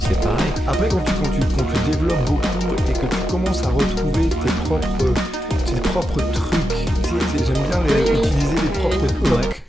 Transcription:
<<
  \new Staff \with { instrumentName = "Ambient pad" } { \time 4/4 \key ees \minor \tempo 4 = 176 << { ges''1~ | ges''1~ | ges''1~ | ges''1 |
aes''1~ | aes''1~ | aes''1 | } \\ { <bes ges' ees''>1~ | <bes ges' ees''>1~ | <bes ges' ees''>1~ | <bes ges' ees''>1~ |
<bes ges' ees''>1~ | <bes ges' ees''>1~ | <bes ges' ees''>1 | } >> }
  \new Staff \with { instrumentName = "Synth arpeggio sound" } { \time 4/4 \key ees \minor ees'8 f'8 bes'8 ees'8 ees''8 ees'8 ees''8 bes'8 | ees'8 f'8 bes'8 ees'8 ees''8 ees'8 ees''8 bes'8 | ees'8 f'8 bes'8 ees'8 ees''8 ees'8 ees''8 bes'8 | ees'8 f'8 bes'8 ees'8 ees''8 f'8 ees''8 ees'8 |
ees'8 f'8 bes'8 bes'8 ees''8 ees'8 ees''8 bes'8 | ees'8 f'8 bes'8 bes'8 ees''8 ees'8 ees''8 bes'8 | ees'8 f'8 bes'8 bes'8 ees''8 ees'8 ees''8 bes'8 | }
  \new Staff \with { instrumentName = "Wobble bass" } { \clef bass \time 4/4 \key ees \minor ees,,4. r2 r8 | r8 ees,4. ges,,4 ges,,4 | ees,,4. r2 r8 | r8 ees,4. r2 |
ees,,4. r2 r8 | r8 ees,4. ges,,4 ges,,4 | ees,,4. r2 r8 | }
  \new Staff \with { instrumentName = "Wobble bass" } { \clef bass \time 4/4 \key ees \minor r2 des,4 ees,,4~ | ees,,8 r2. r8 | r2 des,4 ees,,4~ | ees,,8 r4. ees,,4 r4 |
r2 des,4 ees,,4~ | ees,,8 r2. r8 | r2 des,4 ees,,4 | }
  \new DrumStaff \with { instrumentName = "Drums" } \drummode { \time 4/4 <hh bd cymr>16 <hh tamb>16 <hh tamb>8 <hh cymr sn>16 tamb16 <hh bd tamb>8 <hh cymr>8 <hh bd tamb>8 <hh cymr sn>16 <hh tamb>16 <hh tamb>8 | <hh bd cymr>16 <hh tamb>16 <hh tamb>8 <hh cymr sn>16 <sn tamb>16 <hh bd tamb>8 <hh cymr>8 <hh bd tamb>8 <hh cymr sn>16 <hh tamb>16 <hh tamb>16 hh16 | <hh bd cymr>16 <hh tamb>16 <hh tamb>8 <hh cymr sn>16 tamb16 <hh bd tamb>8 <hh cymr>8 <hh bd tamb>8 <hh cymr sn>16 <hh tamb>16 <hh tamb>8 | <hh bd cymr>16 <hh tamb>16 <hh tamb>8 <hh cymr sn>16 <sn tamb>16 <hh bd tamb>8 <hh cymr>8 <hh bd tamb>8 <hh cymr sn>16 <hh tamb>16 <hh tamb>16 hh16 |
<hh bd cymr>16 <hh tamb>16 <hh tamb>8 <hh cymr sn>16 tamb16 <hh bd tamb>8 <hh cymr>8 <hh bd tamb>8 <hh cymr sn>16 <hh tamb>16 <hh tamb>8 | <hh bd cymr>16 <hh tamb>16 <hh tamb>8 <hh cymr sn>16 <sn tamb>16 <hh bd tamb>8 <hh cymr>8 <hh bd tamb>8 <hh cymr sn>16 <hh tamb>16 <hh tamb>16 hh16 | <hh bd cymr>16 <hh tamb>16 <hh tamb>8 <hh cymr sn>16 tamb16 <hh bd tamb>8 <hh cymr>8 <hh bd tamb>8 <hh cymr sn>16 <hh tamb>16 <hh tamb>8 | }
>>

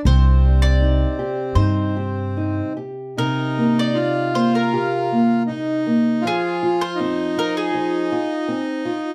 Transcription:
<<
  \new Staff \with { instrumentName = "Mandolin" } { \time 4/4 \key c \minor \tempo 4 = 80 c''8. d''4~ d''16 c''4. r8 | bes'8. d''8. c''16 bes'4.~ bes'16 r8 | aes'8. c''8. bes'16 aes'4.~ aes'16 r8 | }
  \new Staff \with { instrumentName = "Accordion" } { \time 4/4 \key c \minor c'2.~ c'8 r8 | ees'4 f'2 ees'4 | f'4 ees'2. | }
  \new Staff \with { instrumentName = "Nylon-string guitar" } { \time 4/4 \key c \minor c8 g8 ees'8 g'8 ees'8 g'8 ees'8 g'8 | c8 bes8 ees'8 bes8 g'8 bes8 ees'8 bes8 | f8 f'8 c'8 f'8 f8 f'8 c'8 f'8 | }
  \new Staff \with { instrumentName = "Upright bass" } { \clef bass \time 4/4 \key c \minor c,2 g,2 | r1 | r1 | }
>>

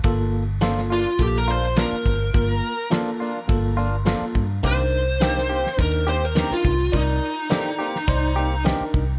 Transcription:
<<
  \new Staff \with { instrumentName = "Lead electric guitar" } { \time 4/4 \key g \minor \tempo 4 = 104 r4. f'8 g'16 bes'16 c''8 bes'4~ | bes'4 r2. | c''2 bes'8 c''16 bes'8 f'8. | ees'2. r4 | }
  \new Staff \with { instrumentName = "Tine electric piano" } { \time 4/4 \key g \minor <bes f' a'>8 r8 <bes f' a'>8 r8 <bes f' a'>8 r8 <bes f' bes'>8 r8 | <bes f' bes'>8 r8 <bes f' a'>8 r8 <bes f' a'>8 r8 <bes f' a'>8 r8 | <d' ees' bes'>8 r8 <d' ees' bes'>8 r8 <d' ees' bes'>8 r8 <d' ees' bes'>8 r8 | <ees' bes' d''>8 r8 <ees' a' d''>8 r8 <ees' c'' d''>8 r8 <d' ees' bes'>8 r8 | }
  \new Staff \with { instrumentName = "Clean electric guitar" } { \time 4/4 \key g \minor r4 <f bes d' f'>8 <bes d' f'>8 r8 <bes d' f'>8 <f bes d' f'>8 r8 | r4 <f bes d' f'>8 <bes d' f'>8 r8 <bes d' f'>8 <f bes d' f'>8 r8 | <ees bes c' g'>8 r8 <ees bes c' g'>8 <bes c' g'>8 r8 <bes c' g'>8 <ees bes c' g'>8 r8 | r4 <ees bes c' g'>8 <bes c' g'>8 r8 <bes c' g'>8 <ees bes c' g'>8 r8 | }
  \new Staff \with { instrumentName = "Fingered electric bass" } { \clef bass \time 4/4 \key g \minor g,,2 bes,,4~ bes,,16 r16 g,,8 | g,,8 r4. g,,4~ g,,16 r16 g,8 | c,2 ees,4~ ees,16 r16 c,8 | c,8 r4. c,4~ c,16 r16 c,8 | }
  \new DrumStaff \with { instrumentName = "Drums" } \drummode { \time 4/4 <bd rb>4 <rb sn>16 sn8. <bd rb>4 <rb sn>8 bd8 | <bd rb>4 <rb sn>4 <bd rb>4 <rb sn>8 bd8 | <bd rb>4 <rb sn>16 sn8 sn16 <bd rb>4 <rb sn>8 bd8 | <bd rb>4 <rb sn>8. sn16 <bd rb>4 <rb sn>8 bd8 | }
>>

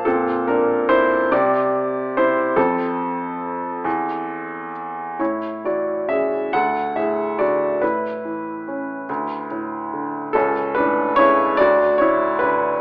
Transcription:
<<
  \new Staff \with { instrumentName = "Upright piano" } { \time 6/8 \key a \phrygian \tempo 4. = 47 <c' a'>8 <d' bes'>8 <e' c''>8 <g' d''>4 <e' c''>8 | <c' a'>2~ <c' a'>8 r8 | \key a \major <e' cis''>8 <fis' d''>8 <gis' e''>8 <a' fis''>8 <gis' e''>8 <fis' d''>8 | <e' b'>2 r4 |
<cis' a'>8 <d' b'>8 <e' cis''>8 <fis' d''>8 <e' cis''>8 <d' b'>8 | }
  \new Staff \with { instrumentName = "Upright piano" } { \clef bass \time 6/8 \key a \phrygian bes,4. c4. | f,4. e,4. | \key a \major a,8 e8 cis'8 d,8 a,8 d8 | a,8 e8 cis'8 d,8 a,8 d8 |
cis,8 a,8 cis8 d,8 a,8 d8 | }
>>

